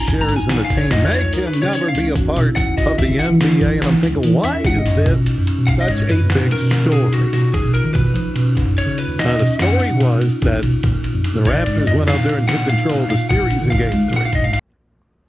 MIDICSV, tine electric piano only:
0, 0, Header, 1, 2, 480
1, 0, Start_track
1, 0, Tempo, 415225
1, 2492, Time_signature, 7, 2, 24, 8
1, 7283, Tempo, 411805
1, 16951, End_track
2, 0, Start_track
2, 0, Title_t, "Tine electric piano"
2, 0, Program_c, 0, 4
2, 216, Note_on_c, 0, 44, 77
2, 393, Note_off_c, 0, 44, 0
2, 444, Note_on_c, 0, 34, 90
2, 626, Note_off_c, 0, 34, 0
2, 1050, Note_on_c, 0, 41, 87
2, 1410, Note_off_c, 0, 41, 0
2, 1416, Note_on_c, 0, 37, 81
2, 1595, Note_off_c, 0, 37, 0
2, 1889, Note_on_c, 0, 49, 83
2, 2071, Note_off_c, 0, 49, 0
2, 2252, Note_on_c, 0, 37, 87
2, 2433, Note_off_c, 0, 37, 0
2, 2491, Note_on_c, 0, 40, 95
2, 2672, Note_off_c, 0, 40, 0
2, 2732, Note_on_c, 0, 47, 95
2, 2823, Note_off_c, 0, 47, 0
2, 2977, Note_on_c, 0, 40, 91
2, 3156, Note_off_c, 0, 40, 0
2, 3575, Note_on_c, 0, 49, 88
2, 3665, Note_off_c, 0, 49, 0
2, 3820, Note_on_c, 0, 52, 85
2, 4269, Note_off_c, 0, 52, 0
2, 4417, Note_on_c, 0, 52, 97
2, 4596, Note_off_c, 0, 52, 0
2, 4669, Note_on_c, 0, 37, 88
2, 4753, Note_off_c, 0, 37, 0
2, 4789, Note_on_c, 0, 40, 87
2, 4873, Note_off_c, 0, 40, 0
2, 4907, Note_on_c, 0, 52, 93
2, 4992, Note_off_c, 0, 52, 0
2, 5132, Note_on_c, 0, 40, 87
2, 5312, Note_off_c, 0, 40, 0
2, 5365, Note_on_c, 0, 44, 105
2, 5547, Note_off_c, 0, 44, 0
2, 5618, Note_on_c, 0, 42, 93
2, 5795, Note_off_c, 0, 42, 0
2, 5849, Note_on_c, 0, 47, 94
2, 6119, Note_off_c, 0, 47, 0
2, 6212, Note_on_c, 0, 42, 95
2, 6301, Note_off_c, 0, 42, 0
2, 6459, Note_on_c, 0, 47, 86
2, 6725, Note_off_c, 0, 47, 0
2, 6813, Note_on_c, 0, 44, 98
2, 6990, Note_off_c, 0, 44, 0
2, 7047, Note_on_c, 0, 42, 91
2, 7317, Note_off_c, 0, 42, 0
2, 7411, Note_on_c, 0, 47, 87
2, 7499, Note_off_c, 0, 47, 0
2, 7647, Note_on_c, 0, 47, 95
2, 7918, Note_off_c, 0, 47, 0
2, 8008, Note_on_c, 0, 47, 85
2, 8189, Note_off_c, 0, 47, 0
2, 8259, Note_on_c, 0, 47, 85
2, 8345, Note_off_c, 0, 47, 0
2, 8487, Note_on_c, 0, 47, 90
2, 8668, Note_off_c, 0, 47, 0
2, 8847, Note_on_c, 0, 47, 83
2, 9029, Note_off_c, 0, 47, 0
2, 9081, Note_on_c, 0, 51, 88
2, 9174, Note_off_c, 0, 51, 0
2, 9207, Note_on_c, 0, 47, 105
2, 9389, Note_off_c, 0, 47, 0
2, 9430, Note_on_c, 0, 53, 83
2, 9528, Note_off_c, 0, 53, 0
2, 9676, Note_on_c, 0, 47, 91
2, 9952, Note_off_c, 0, 47, 0
2, 10030, Note_on_c, 0, 42, 84
2, 10128, Note_off_c, 0, 42, 0
2, 10271, Note_on_c, 0, 49, 86
2, 10459, Note_off_c, 0, 49, 0
2, 10511, Note_on_c, 0, 39, 83
2, 10699, Note_off_c, 0, 39, 0
2, 10875, Note_on_c, 0, 47, 88
2, 10971, Note_off_c, 0, 47, 0
2, 11127, Note_on_c, 0, 42, 90
2, 11309, Note_off_c, 0, 42, 0
2, 11490, Note_on_c, 0, 47, 80
2, 11671, Note_off_c, 0, 47, 0
2, 11733, Note_on_c, 0, 47, 81
2, 11913, Note_off_c, 0, 47, 0
2, 12094, Note_on_c, 0, 39, 94
2, 12273, Note_off_c, 0, 39, 0
2, 12329, Note_on_c, 0, 47, 87
2, 12420, Note_off_c, 0, 47, 0
2, 12572, Note_on_c, 0, 46, 100
2, 12842, Note_off_c, 0, 46, 0
2, 12922, Note_on_c, 0, 41, 94
2, 13015, Note_off_c, 0, 41, 0
2, 13173, Note_on_c, 0, 46, 90
2, 13442, Note_off_c, 0, 46, 0
2, 13540, Note_on_c, 0, 44, 103
2, 13716, Note_off_c, 0, 44, 0
2, 13767, Note_on_c, 0, 41, 100
2, 14038, Note_off_c, 0, 41, 0
2, 14143, Note_on_c, 0, 46, 93
2, 14227, Note_off_c, 0, 46, 0
2, 14372, Note_on_c, 0, 46, 93
2, 14640, Note_off_c, 0, 46, 0
2, 14739, Note_on_c, 0, 46, 88
2, 14914, Note_off_c, 0, 46, 0
2, 14981, Note_on_c, 0, 46, 88
2, 15065, Note_off_c, 0, 46, 0
2, 15214, Note_on_c, 0, 46, 93
2, 15391, Note_off_c, 0, 46, 0
2, 15575, Note_on_c, 0, 46, 87
2, 15751, Note_off_c, 0, 46, 0
2, 15815, Note_on_c, 0, 50, 89
2, 16081, Note_off_c, 0, 50, 0
2, 16165, Note_on_c, 0, 56, 81
2, 16254, Note_off_c, 0, 56, 0
2, 16407, Note_on_c, 0, 46, 88
2, 16676, Note_off_c, 0, 46, 0
2, 16757, Note_on_c, 0, 44, 86
2, 16849, Note_off_c, 0, 44, 0
2, 16951, End_track
0, 0, End_of_file